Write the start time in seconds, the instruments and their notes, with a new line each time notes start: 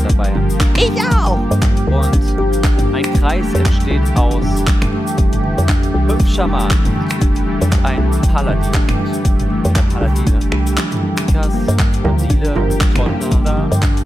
Already playing: analog synth pad F3 A#3 G4
0.09 fm bass G1, kalimba G3, kick, closed hi-hat, shaker
0.24 closed hi-hat, shaker
0.35 fm bass G1, kalimba D3, mid tom
0.50 shaker
0.60 kalimba D4, kick, clap, closed hi-hat, shaker
0.75 fm bass G1, finger snap, closed hi-hat, mid tom, shaker
0.86 kalimba G3
1.00 shaker
1.11 fm bass G1, kalimba G3, kick, closed hi-hat, shaker
1.26 closed hi-hat, mid tom, shaker
1.37 kalimba A#3
1.51 fm bass G2, closed hi-hat, shaker
1.62 kalimba G3, kick, clap, closed hi-hat, shaker
1.77 closed hi-hat, shaker
1.87 fm bass D2, kalimba D3
2.03 shaker
2.13 fm bass G1, kalimba D4, kick, closed hi-hat, shaker
2.27 closed hi-hat, shaker
2.38 fm bass G1, kalimba G4
2.53 closed hi-hat, shaker
2.64 kalimba D4, kick, clap, closed hi-hat, shaker
2.78 fm bass G1, kalimba A#3, closed hi-hat, mid tom, shaker
2.89 kalimba G3
3.04 finger snap, closed hi-hat, shaker
3.15 fm bass F1, analog synth pad E3 A3, kalimba G3, kick, closed hi-hat, shaker
3.29 closed hi-hat, shaker
3.40 kalimba A3
3.55 fm bass F2, closed hi-hat, shaker
3.65 kalimba G3, kick, clap, closed hi-hat, shaker
3.80 closed hi-hat, shaker
3.91 fm bass C2, kalimba D3
4.05 shaker
4.16 fm bass F1, kalimba D4, kick, closed hi-hat, shaker
4.31 closed hi-hat, shaker
4.42 fm bass F1, kalimba G3, mid tom
4.57 shaker
4.67 kalimba G3, kick, clap, closed hi-hat, shaker
4.82 fm bass F1, finger snap, closed hi-hat, mid tom, shaker
4.93 kalimba A3
5.07 shaker
5.18 fm bass F1, kalimba G3, kick, closed hi-hat, shaker
5.32 closed hi-hat, mid tom, shaker
5.44 kalimba D3
5.58 fm bass F2, closed hi-hat, shaker
5.69 kalimba D4, kick, clap, closed hi-hat, shaker
5.83 closed hi-hat, shaker
5.94 fm bass C2, kalimba G3
6.09 shaker
6.20 fm bass F1, kalimba G3, kick, closed hi-hat, shaker
6.34 closed hi-hat, shaker
6.45 fm bass F1, kalimba A3
6.60 shaker
6.70 kalimba G3, kick, clap, closed hi-hat, shaker
6.85 fm bass F1, closed hi-hat, mid tom, shaker
6.96 kalimba D3
7.10 finger snap, shaker
7.21 fm bass F1, kalimba D4, kick, closed hi-hat, shaker
7.35 closed hi-hat, shaker
7.47 kalimba G3
7.61 fm bass F2, closed hi-hat, shaker
7.72 kalimba G3, kick, clap, closed hi-hat, shaker
7.86 closed hi-hat, shaker
7.98 fm bass C2, kalimba A3
8.12 shaker
8.23 fm bass F1, kalimba G3, kick, closed hi-hat, shaker
8.38 closed hi-hat, shaker
8.49 fm bass F1, kalimba D3, mid tom
8.63 shaker
8.73 kalimba D4, kick, clap, closed hi-hat, shaker
8.88 fm bass F1, finger snap, closed hi-hat, mid tom, shaker
8.99 kalimba G3
9.13 shaker
9.25 fm bass F1, kalimba G3, kick, closed hi-hat, shaker
9.39 closed hi-hat, mid tom, shaker
9.50 kalimba A3
9.65 fm bass F2, closed hi-hat, shaker
9.76 kalimba G3, kick, clap, closed hi-hat, shaker
9.90 closed hi-hat, shaker
10.01 fm bass C2, kalimba D3
10.16 closed hi-hat, shaker
10.26 fm bass F1, kalimba D4, kick, closed hi-hat, shaker
10.41 closed hi-hat, shaker
10.52 fm bass C2, kalimba G3, finger snap
10.67 closed hi-hat, shaker
10.77 kalimba F3, clap, closed hi-hat, shaker
10.91 closed hi-hat, mid tom, shaker
11.03 kalimba G3
11.17 finger snap, shaker
11.28 fm bass G1, analog synth pad F3 A#3 G4, kalimba G3, kick, closed hi-hat, high conga, shaker
11.43 closed hi-hat, muted conga, shaker
11.54 kalimba A#3
11.68 fm bass G2, closed hi-hat, shaker
11.79 kalimba G3, kick, clap, closed hi-hat, muted conga, shaker
11.93 closed hi-hat, shaker
12.04 fm bass D2, kalimba D3, synth stab G3 F4 A#4, muted conga, high conga, low conga
12.19 high conga, shaker
12.30 fm bass G1, kalimba D4, kick, closed hi-hat, muted conga, shaker
12.45 closed hi-hat, shaker
12.55 fm bass G1, synth stab G3 F4 A#4, kalimba G3, mid tom, high conga, low conga
12.70 muted conga, shaker
12.81 kalimba G3, kick, clap, closed hi-hat, shaker
12.95 fm bass G1, finger snap, closed hi-hat, mid tom, muted conga, shaker
13.06 kalimba A#3, low conga
13.21 muted conga, shaker
13.31 fm bass G1, kalimba G3, kick, closed hi-hat, high conga, shaker
13.46 closed hi-hat, mid tom, muted conga, shaker
13.57 kalimba D3
13.71 fm bass G2, closed hi-hat, shaker
13.82 kalimba D4, kick, clap, closed hi-hat, muted conga, shaker
13.97 closed hi-hat, shaker